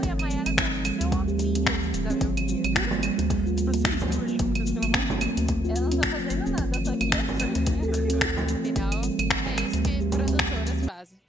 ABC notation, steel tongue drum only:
X:1
M:4/4
L:1/16
Q:"Swing 16ths" 1/4=110
K:Cmix
V:1 name="Steel tongue drum"
E, z G, z C z G,2 G, G2 C z E,2 C | F, z G, z B, z G,2 G, F2 B, z F,2 B, | F, z A, z C z A,2 A, F2 C z F,2 C | E, z A, z C z A,2 A, A2 C z E,2 C |
E, z G, z C z G,2 G, G2 C z E,2 C |]